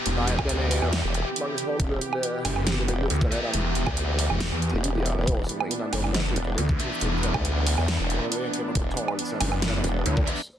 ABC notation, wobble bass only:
X:1
M:4/4
L:1/16
Q:1/4=138
K:Em
V:1 name="Wobble bass" clef=bass
z3 D,,4 E,,2 E,,,2 z4 z | E,,,2 z8 E,,,2 z4 | z3 D,,4 z4 E,,,4 E,,, | E,,,2 z8 E,,,2 z4 |
z3 D,,4 E,,2 E,,,2 z4 z | E,,,2 z8 E,,,2 z4 |]